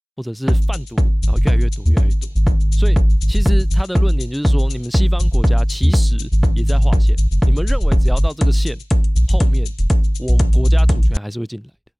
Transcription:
0.48 kick, shaker
0.62 shaker
0.73 shaker
0.87 shaker
0.98 kick, shaker
1.22 sub bass G#1, shaker
1.36 sub bass F#1, shaker
1.47 kick, shaker
1.61 shaker
1.72 shaker
1.85 sub bass D#2, shaker
1.97 kick, shaker
2.11 shaker
2.22 shaker
2.35 sub bass G#1, shaker
2.47 kick, shaker
2.60 shaker
2.72 shaker
2.85 shaker
2.96 kick, shaker
3.10 shaker
3.21 sub bass G#1, shaker
3.34 sub bass F#1, shaker
3.46 sub bass F#1, kick, shaker
3.59 shaker
3.70 sub bass G#1, shaker
3.84 shaker
3.95 kick, shaker
4.09 shaker
4.20 shaker
4.34 shaker
4.45 kick, shaker
4.59 shaker
4.70 shaker
4.84 shaker
4.94 kick, shaker
5.19 sub bass G#1, shaker
5.32 sub bass F#1, shaker
5.44 kick, shaker
5.58 shaker
5.70 shaker
5.82 sub bass D#2, shaker
5.94 kick, shaker
6.08 shaker
6.19 shaker
6.32 sub bass G#1, shaker
6.43 kick, shaker
6.57 shaker
6.68 shaker
6.82 shaker
6.93 kick, shaker
7.07 shaker
7.17 sub bass G#1, shaker
7.31 sub bass F#1, shaker
7.42 sub bass F#1, kick, shaker
7.56 shaker
7.67 sub bass D#1, shaker
7.81 sub bass D#1, shaker
7.92 kick, shaker
8.05 shaker
8.16 sub bass G#1, shaker
8.30 shaker
8.41 kick, closed hi-hat, shaker
8.54 closed hi-hat, shaker
8.66 shaker
8.80 shaker
8.90 kick, closed hi-hat, shaker
9.04 closed hi-hat
9.15 sub bass A#1, shaker
9.29 sub bass G#1, closed hi-hat, shaker
9.40 kick, closed hi-hat, shaker
9.54 shaker
9.66 shaker
9.79 sub bass E1, closed hi-hat, shaker
9.90 kick, closed hi-hat, shaker
10.04 shaker
10.15 shaker
10.28 sub bass A#1, closed hi-hat, shaker
10.39 kick, closed hi-hat, shaker
10.53 closed hi-hat, shaker
10.65 shaker
10.78 shaker
10.89 kick, closed hi-hat, shaker
11.03 closed hi-hat, shaker

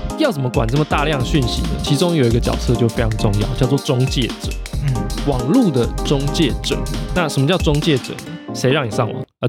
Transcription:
Already playing: analog synth pad G#3 C5 D#5 F5
0.03 wobble bass F1
0.10 synth stab G#3 C4 D#4 G#4, open hi-hat
0.24 closed hi-hat
0.54 kick, open hi-hat, claves
0.69 finger snap, closed hi-hat
0.76 snare
0.91 synth stab G#3 C4 D#4 G4, kick, closed hi-hat
0.98 open hi-hat, claves
1.13 synth stab G#3 C4 D4 F4, finger snap, closed hi-hat
1.20 wobble bass A#1, analog synth pad D5 F5, kick, tambourine
1.35 finger snap, closed hi-hat, tambourine
1.42 wobble bass A#1, synth stab G#3 C4 D4 F4, open hi-hat
1.57 wobble bass A#1, closed hi-hat, tambourine
1.64 snare, tambourine
1.79 wobble bass A#1, tambourine
1.86 synth stab G#3 C4 D4 G4, open hi-hat
2.01 closed hi-hat, tambourine
2.09 tambourine
2.23 tambourine
2.30 wobble bass A#1, kick, open hi-hat
2.45 synth stab G#3 C4 D4 F4, closed hi-hat, tambourine
2.53 snare
2.67 closed hi-hat, tambourine
2.75 synth stab G3 A#3 D4 F4, analog synth pad G4 A#4 F5, open hi-hat
2.89 closed hi-hat, tambourine
2.97 wobble bass D#1, kick, tambourine
3.11 finger snap, open hi-hat, tambourine
3.19 wobble bass D#1, synth stab G3 A#3 D4 F4, open hi-hat, claves
3.33 wobble bass D#1, closed hi-hat, tambourine
3.41 snare, tambourine
3.55 wobble bass D#1, tambourine
3.63 synth stab G3 A#3 D4 G4, open hi-hat
3.78 closed hi-hat, tambourine
3.85 tambourine
4.00 tambourine
4.07 kick, open hi-hat, claves
4.22 finger snap, closed hi-hat, tambourine
4.29 snare, tambourine
4.43 kick, closed hi-hat, tambourine
4.51 analog synth pad G#4 C5 D#5 G5, open hi-hat, claves
4.66 finger snap, closed hi-hat, tambourine
4.73 wobble bass F1, kick, tambourine
4.88 finger snap, closed hi-hat, tambourine
4.95 wobble bass F1, synth stab G#3 C4 D#4 G4, open hi-hat
5.10 wobble bass F1, closed hi-hat, tambourine
5.18 snare, tambourine
5.32 wobble bass F1, tambourine
5.39 synth stab G#3 C4 D#4 G#4, open hi-hat
5.54 closed hi-hat, tambourine
5.62 tambourine
5.76 tambourine
5.83 wobble bass F1, kick, open hi-hat
5.98 synth stab G#3 C4 D#4 G4, closed hi-hat, tambourine
6.05 snare, tambourine
6.20 closed hi-hat, tambourine
6.27 synth stab G#3 C4 D#4 G4, analog synth pad D5, open hi-hat
6.42 closed hi-hat, tambourine
6.49 wobble bass F1, kick, tambourine
6.64 finger snap, open hi-hat, tambourine
6.72 wobble bass F1, synth stab G#3 C4 D#4 G4, open hi-hat, claves
6.86 wobble bass F1, closed hi-hat, tambourine
6.94 snare, tambourine
7.08 wobble bass F1, tambourine
7.16 synth stab G#3 C4 D#4 G#4, open hi-hat
7.30 closed hi-hat, tambourine
7.38 tambourine
7.53 closed hi-hat, tambourine
7.60 wobble bass C2, kick, open hi-hat, claves
7.75 finger snap, closed hi-hat, tambourine
7.82 snare, tambourine
7.97 closed hi-hat, tambourine
8.04 open hi-hat, claves
8.19 finger snap, closed hi-hat, tambourine
8.26 analog synth pad G#3 A#3 F4 C5 D5, nylon-string guitar D4
8.41 closed hi-hat
8.48 synth stab A#2 G#3 C4 D4 F4
8.63 nylon-string guitar A#3, closed hi-hat
8.70 snare
8.92 synth stab A#2 G#3 C4 D4 G4, nylon-string guitar G#3
9.07 closed hi-hat

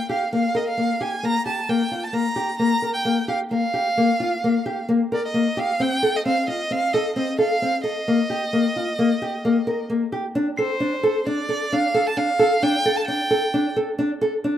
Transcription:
Already playing: violin G5
0.09 nylon-string guitar G4, violin F5
0.33 nylon-string guitar A#3, violin F5
0.55 nylon-string guitar A#4, violin D#5
0.68 violin F5
0.77 nylon-string guitar A#3
1.01 nylon-string guitar G4, violin G#5
1.23 nylon-string guitar A#3, violin A#5
1.46 nylon-string guitar G4, violin A5
1.69 nylon-string guitar A#3, violin G5
1.91 nylon-string guitar F4
2.03 violin A5
2.13 nylon-string guitar A#3, violin A#5
2.36 nylon-string guitar G4
2.59 nylon-string guitar A#3, violin A#5
2.82 nylon-string guitar A#4
2.93 violin G5
3.05 nylon-string guitar A#3
3.28 nylon-string guitar G4, violin F5
3.51 nylon-string guitar A#3, violin F5
3.74 nylon-string guitar G4
3.97 nylon-string guitar A#3
4.20 nylon-string guitar F4
4.44 nylon-string guitar A#3
4.66 nylon-string guitar G4
4.89 nylon-string guitar A#3
5.12 nylon-string guitar A#4, violin D5
5.25 violin D#5
5.34 nylon-string guitar A#3
5.57 nylon-string guitar G4, violin F5
5.80 nylon-string guitar C4, violin G5
6.03 nylon-string guitar A4
6.16 violin D#5
6.25 nylon-string guitar C4, violin F5
6.48 nylon-string guitar F4, violin D#5
6.71 nylon-string guitar C4, violin F5
6.93 nylon-string guitar A4, violin D#5
7.15 nylon-string guitar C4, violin D#5
7.38 nylon-string guitar A4, violin F5
7.62 nylon-string guitar C4
7.84 nylon-string guitar A4, violin D#5
8.08 nylon-string guitar A#3
8.30 nylon-string guitar G4
8.53 nylon-string guitar A#3
8.76 nylon-string guitar F4
8.99 nylon-string guitar A#3
9.22 nylon-string guitar G4
9.45 nylon-string guitar A#3
9.67 nylon-string guitar A#4
9.90 nylon-string guitar A#3
10.12 nylon-string guitar G4
10.35 nylon-string guitar D4
10.57 nylon-string guitar A4, violin C5, glockenspiel C7
10.80 nylon-string guitar D4
11.03 nylon-string guitar A4
11.26 nylon-string guitar D4, violin D5
11.49 nylon-string guitar A4
11.72 nylon-string guitar D4, violin F5
11.94 nylon-string guitar A4
12.07 violin A5
12.17 nylon-string guitar D4, violin F5
12.39 nylon-string guitar A4
12.62 nylon-string guitar D4, violin G5
12.85 nylon-string guitar A4, glockenspiel A6
12.97 violin A5
13.07 nylon-string guitar D4, violin G5
13.30 nylon-string guitar A4
13.54 nylon-string guitar D4
13.76 nylon-string guitar A4
13.99 nylon-string guitar D4
14.21 nylon-string guitar A4
14.44 nylon-string guitar D4

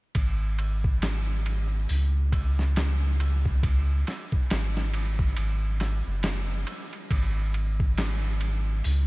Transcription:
0.15 sub bass G#1, kick, ride
0.58 ride
0.84 kick
1.02 snare, ride
1.46 ride
1.89 sub bass C#2, open hi-hat
2.32 kick, ride
2.59 snare
2.76 snare, ride
3.20 ride
3.45 kick
3.63 kick, ride
4.07 snare, ride
4.32 kick
4.50 sub bass G#1, snare, ride
4.77 snare
4.93 ride
5.19 kick
5.36 sub bass G#1, ride
5.80 snare, ride
6.07 sub bass F#1
6.23 snare, ride
6.67 ride
6.93 ride
7.10 sub bass G#1, kick, ride
7.54 ride
7.80 kick
7.98 snare, ride
8.41 ride
8.84 sub bass C#2, open hi-hat

